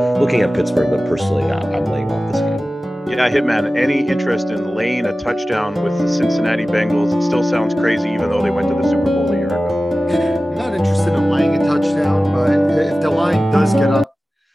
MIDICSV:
0, 0, Header, 1, 2, 480
1, 0, Start_track
1, 0, Key_signature, 2, "major"
1, 0, Tempo, 626305
1, 906, Tempo, 674157
1, 1386, Tempo, 735294
1, 1857, Time_signature, 4, 2, 24, 8
1, 3786, Tempo, 679502
1, 3787, Key_signature, -1, "minor"
1, 4746, Tempo, 650054
1, 7626, Tempo, 630915
1, 10095, End_track
2, 0, Start_track
2, 0, Title_t, "Nylon-string guitar"
2, 0, Program_c, 0, 24
2, 0, Note_on_c, 0, 47, 52
2, 115, Note_on_c, 0, 54, 43
2, 269, Note_on_c, 0, 66, 44
2, 416, Note_on_c, 0, 62, 41
2, 587, Note_on_c, 0, 74, 60
2, 742, Note_off_c, 0, 66, 0
2, 751, Note_on_c, 0, 66, 39
2, 829, Note_off_c, 0, 54, 0
2, 844, Note_off_c, 0, 74, 0
2, 881, Note_off_c, 0, 47, 0
2, 906, Note_off_c, 0, 62, 0
2, 911, Note_off_c, 0, 66, 0
2, 912, Note_on_c, 0, 43, 48
2, 1070, Note_on_c, 0, 52, 33
2, 1213, Note_off_c, 0, 52, 0
2, 1222, Note_on_c, 0, 52, 35
2, 1225, Note_on_c, 0, 62, 51
2, 1369, Note_off_c, 0, 52, 0
2, 1371, Note_off_c, 0, 62, 0
2, 1375, Note_off_c, 0, 43, 0
2, 1387, Note_on_c, 0, 45, 40
2, 1540, Note_on_c, 0, 52, 33
2, 1688, Note_off_c, 0, 52, 0
2, 1695, Note_on_c, 0, 52, 33
2, 1696, Note_on_c, 0, 61, 48
2, 1840, Note_off_c, 0, 52, 0
2, 1840, Note_off_c, 0, 61, 0
2, 1843, Note_off_c, 0, 45, 0
2, 1860, Note_on_c, 0, 50, 42
2, 2022, Note_on_c, 0, 54, 35
2, 2175, Note_on_c, 0, 66, 36
2, 2338, Note_on_c, 0, 62, 37
2, 2516, Note_on_c, 0, 74, 48
2, 2671, Note_off_c, 0, 66, 0
2, 2679, Note_on_c, 0, 66, 37
2, 2757, Note_off_c, 0, 54, 0
2, 2774, Note_off_c, 0, 74, 0
2, 2812, Note_off_c, 0, 50, 0
2, 2837, Note_on_c, 0, 54, 34
2, 2985, Note_off_c, 0, 62, 0
2, 2993, Note_on_c, 0, 62, 33
2, 3145, Note_off_c, 0, 66, 0
2, 3153, Note_on_c, 0, 66, 38
2, 3296, Note_off_c, 0, 62, 0
2, 3304, Note_on_c, 0, 62, 31
2, 3465, Note_on_c, 0, 74, 36
2, 3555, Note_off_c, 0, 54, 0
2, 3610, Note_off_c, 0, 66, 0
2, 3618, Note_on_c, 0, 66, 39
2, 3778, Note_off_c, 0, 66, 0
2, 3778, Note_on_c, 0, 50, 48
2, 3782, Note_off_c, 0, 62, 0
2, 3782, Note_off_c, 0, 74, 0
2, 3943, Note_on_c, 0, 53, 49
2, 4110, Note_on_c, 0, 62, 40
2, 4275, Note_on_c, 0, 64, 52
2, 4429, Note_off_c, 0, 62, 0
2, 4435, Note_off_c, 0, 64, 0
2, 4437, Note_on_c, 0, 62, 43
2, 4588, Note_off_c, 0, 53, 0
2, 4596, Note_on_c, 0, 53, 42
2, 4714, Note_off_c, 0, 50, 0
2, 4742, Note_off_c, 0, 62, 0
2, 4750, Note_on_c, 0, 62, 47
2, 4902, Note_off_c, 0, 53, 0
2, 4911, Note_on_c, 0, 53, 39
2, 5059, Note_off_c, 0, 62, 0
2, 5068, Note_on_c, 0, 62, 45
2, 5226, Note_on_c, 0, 64, 35
2, 5386, Note_off_c, 0, 62, 0
2, 5395, Note_on_c, 0, 62, 39
2, 5534, Note_off_c, 0, 53, 0
2, 5542, Note_on_c, 0, 53, 40
2, 5703, Note_on_c, 0, 40, 55
2, 5708, Note_off_c, 0, 53, 0
2, 5711, Note_off_c, 0, 64, 0
2, 5715, Note_off_c, 0, 62, 0
2, 5860, Note_on_c, 0, 55, 48
2, 6028, Note_on_c, 0, 61, 43
2, 6179, Note_on_c, 0, 62, 49
2, 6338, Note_off_c, 0, 61, 0
2, 6344, Note_off_c, 0, 62, 0
2, 6347, Note_on_c, 0, 61, 48
2, 6495, Note_off_c, 0, 55, 0
2, 6504, Note_on_c, 0, 55, 48
2, 6642, Note_off_c, 0, 40, 0
2, 6669, Note_on_c, 0, 41, 62
2, 6670, Note_off_c, 0, 55, 0
2, 6672, Note_off_c, 0, 61, 0
2, 6816, Note_on_c, 0, 53, 40
2, 6975, Note_on_c, 0, 62, 45
2, 7138, Note_on_c, 0, 64, 52
2, 7293, Note_off_c, 0, 62, 0
2, 7302, Note_on_c, 0, 62, 41
2, 7304, Note_off_c, 0, 64, 0
2, 7448, Note_off_c, 0, 53, 0
2, 7457, Note_on_c, 0, 53, 45
2, 7596, Note_off_c, 0, 41, 0
2, 7620, Note_on_c, 0, 43, 55
2, 7621, Note_off_c, 0, 53, 0
2, 7623, Note_off_c, 0, 62, 0
2, 7771, Note_on_c, 0, 52, 48
2, 7913, Note_on_c, 0, 62, 47
2, 8078, Note_on_c, 0, 64, 52
2, 8234, Note_off_c, 0, 62, 0
2, 8243, Note_on_c, 0, 62, 49
2, 8249, Note_off_c, 0, 64, 0
2, 8399, Note_off_c, 0, 52, 0
2, 8408, Note_on_c, 0, 52, 47
2, 8552, Note_off_c, 0, 43, 0
2, 8573, Note_on_c, 0, 43, 59
2, 8733, Note_on_c, 0, 50, 43
2, 8893, Note_off_c, 0, 62, 0
2, 8903, Note_on_c, 0, 62, 52
2, 9068, Note_on_c, 0, 64, 36
2, 9149, Note_off_c, 0, 52, 0
2, 9229, Note_off_c, 0, 62, 0
2, 9238, Note_on_c, 0, 62, 49
2, 9390, Note_on_c, 0, 52, 51
2, 9468, Note_off_c, 0, 50, 0
2, 9520, Note_off_c, 0, 43, 0
2, 9552, Note_off_c, 0, 64, 0
2, 9553, Note_off_c, 0, 52, 0
2, 9554, Note_on_c, 0, 45, 66
2, 9557, Note_off_c, 0, 62, 0
2, 9708, Note_on_c, 0, 55, 56
2, 9867, Note_on_c, 0, 61, 54
2, 10032, Note_on_c, 0, 62, 53
2, 10095, Note_off_c, 0, 45, 0
2, 10095, Note_off_c, 0, 55, 0
2, 10095, Note_off_c, 0, 61, 0
2, 10095, Note_off_c, 0, 62, 0
2, 10095, End_track
0, 0, End_of_file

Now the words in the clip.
looking at Pittsburgh, but personally, I, I'm laying off this game. Yeah, Hitman. Any interest in laying a touchdown with the Cincinnati Bengals? It still sounds crazy, even though they went to the Super Bowl a year ago. I'm not interested in laying a touchdown, but if the line does get up